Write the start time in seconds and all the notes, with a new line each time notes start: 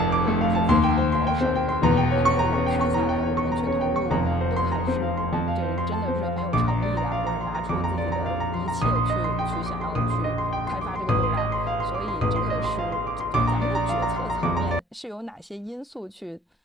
Already playing: F1 F2 A4 F5 D6
0.00 A5
0.12 D6
0.27 A3 A4
0.41 F5
0.55 A5
0.69 D#2 C6
0.83 G5
0.97 C5
1.12 C6
1.27 G5
1.41 C4 C5
1.55 G5
1.69 C6
1.82 E1 E2 A#5
1.97 G5
2.11 C#5
2.25 C#6
2.39 A#5
2.53 C#4 C#5
2.66 G5
2.81 C#6
2.94 E3 A#5
3.09 G5
3.23 C#5
3.37 C#6
3.52 A#5
3.67 C#4 C#5
3.81 G5
3.96 C#6
4.10 F1 F2 A#5
4.26 F5
4.41 C5
4.57 C6
4.72 A#5
4.87 C4 C5
5.03 F5
5.17 C6
5.33 F2 A5
5.48 F5
5.62 C5
5.78 C6
5.92 A5
6.08 C4 C5
6.23 F5
6.38 C6
6.53 A#1 D6
6.68 A#5
6.82 D5
6.97 A#5
7.12 F5
7.27 A#5
7.41 C6
7.55 A#5
7.69 F2 D6
7.84 A#5
7.98 D5
8.12 A#5
8.26 F5
8.40 A#5
8.54 C6
8.68 A#5
8.82 A#1 D#6
8.96 C6
9.10 D#5
9.24 C6
9.39 G5
9.53 C6
9.66 D6
9.81 C6
9.95 A#1 D#6
10.10 C6
10.24 D#5
10.38 C6
10.53 G5
10.67 C6
10.81 D6
10.96 C6
11.09 A1 D#6
11.23 C6
11.37 D#5
11.52 C6
11.67 F5
11.80 C6
11.94 D6
12.08 C6
12.21 A1 D#6
12.36 C6
12.50 D#5
12.64 C6
12.79 F5
12.92 C6
13.07 D6
13.20 C6
13.34 A#1 D6
13.47 A#5
13.62 D5
13.75 A#5
13.89 F5
14.02 A#5
14.16 C6
14.30 A#5
14.43 F2 D6
14.57 A#5
14.71 D5